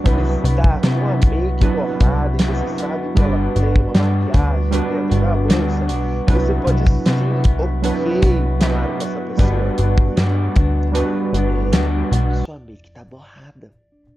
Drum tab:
HH |x-x-x-x-x-x-x-x-|x-x-x-x-x-x-x-x-|x-x-x-x-x-x-x-x-|x-x-x-x-x-x-x-x-|
SD |----o-------o---|----o-o-----o---|----o-------o---|----o-------o---|
BD |o--o--o-o-o-----|o--o--o---------|o--o--o---o-----|o--o--o---------|